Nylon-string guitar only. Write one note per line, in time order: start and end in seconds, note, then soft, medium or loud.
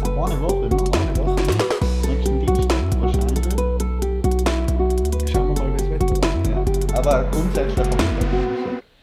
0.05 0.25 B4 medium
0.27 0.47 A4 medium
0.49 0.69 G4 medium
0.71 0.91 F#4 medium
0.93 1.24 E4 medium
1.27 1.58 F#4 medium
1.59 1.79 B4 medium
1.81 2.02 B4 medium
2.04 2.24 A4 medium
2.25 2.46 G4 medium
2.47 2.68 F#4 medium
2.70 3.01 E4 medium
3.03 3.13 F#4 medium
3.14 3.34 G4 medium
3.36 3.56 A4 medium
3.58 3.78 B4 medium
3.80 4.00 A4 medium
4.02 4.22 G4 medium
4.24 4.44 F#4 medium
4.46 4.77 E4 medium
4.79 5.10 F#4 medium
5.12 5.32 B4 medium
5.34 5.54 F#4 medium
5.56 5.76 A4 medium
5.79 5.99 G4 medium
6.00 6.20 F#4 medium
6.23 6.54 E4 medium
6.56 6.66 F#4 medium
6.67 6.87 G4 medium
6.89 7.09 A4 medium
7.11 7.31 B4 medium
7.33 7.53 A4 medium
7.55 7.75 G4 medium
7.77 7.97 F#4 medium
7.99 8.30 E4 medium
8.32 8.63 F#4 medium
8.65 8.81 B4 medium